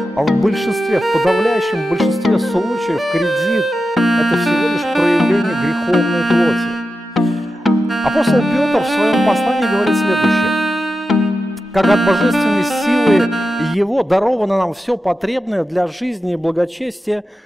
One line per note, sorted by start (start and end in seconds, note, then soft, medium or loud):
0.00 0.18 G3 medium
0.00 0.18 A#3 medium
0.00 0.18 D#4 medium
0.00 0.18 A#4 medium
0.27 0.96 G3 medium
0.27 0.96 A#3 medium
0.27 0.96 D#4 medium
0.27 0.97 A#4 loud
0.53 1.03 G4 loud
1.02 1.26 A#4 loud
1.26 1.77 A4 loud
1.75 2.00 G4 medium
2.00 2.17 G3 medium
2.00 2.17 A#3 medium
2.00 2.17 D#4 medium
2.00 2.17 C5 medium
2.25 2.93 G3 medium
2.25 2.93 A#3 medium
2.25 2.93 D#4 medium
2.25 2.94 A#4 loud
2.42 2.51 C5 medium
2.49 3.00 A#4 loud
2.98 3.24 D5 loud
3.23 3.74 C5 loud
3.73 3.96 A#4 medium
3.97 4.22 F3 medium
3.97 4.42 A#3 loud
3.97 4.22 A#3 medium
3.97 4.23 D4 medium
4.33 4.94 F3 medium
4.33 4.94 A#3 medium
4.33 4.94 F4 medium
4.46 4.84 D4 loud
4.83 4.94 C4 loud
4.95 5.33 D4 loud
5.20 5.71 F3 medium
5.20 5.71 A#3 medium
5.20 5.71 D4 medium
5.32 5.43 A#3 medium
5.44 5.90 A#3 medium
5.93 6.19 F3 medium
5.93 6.88 A#3 loud
5.93 6.19 A#3 medium
5.93 6.19 D4 medium
6.30 6.90 F3 medium
6.30 6.90 A#3 medium
6.30 6.91 F4 medium
7.16 7.65 F3 medium
7.16 7.64 A#3 medium
7.16 7.66 D4 loud
7.66 8.15 G3 loud
7.66 8.15 A#3 medium
7.66 8.15 D#4 loud
7.90 8.41 A#3 medium
8.27 8.87 D#3 medium
8.27 8.87 G3 medium
8.27 8.87 A#3 medium
8.40 8.78 D4 loud
8.76 8.90 C4 loud
8.89 9.13 D4 loud
9.13 9.64 G3 medium
9.13 9.65 A#3 medium
9.13 9.59 C4 loud
9.13 9.65 D4 medium
9.62 9.85 A#3 medium
9.86 10.12 G3 medium
9.86 10.13 A#3 medium
9.86 10.13 D#4 medium
9.86 11.31 D#4 loud
10.23 10.84 G3 medium
10.23 10.84 A#3 medium
10.23 10.84 D#4 medium
11.10 11.61 G3 medium
11.10 11.61 A#3 medium
11.10 11.61 D#4 loud
11.83 12.09 F3 medium
11.83 12.09 A#3 medium
11.83 12.30 A#3 loud
11.83 12.10 D4 medium
12.20 12.81 F3 medium
12.20 12.81 A#3 medium
12.20 12.81 D4 medium
12.33 12.67 D4 loud
12.70 12.84 C4 loud
12.82 13.19 D4 loud
13.07 13.58 F3 medium
13.07 13.58 A#3 medium
13.07 13.58 D4 medium
13.19 13.25 A#3 medium
13.32 13.74 A#3 medium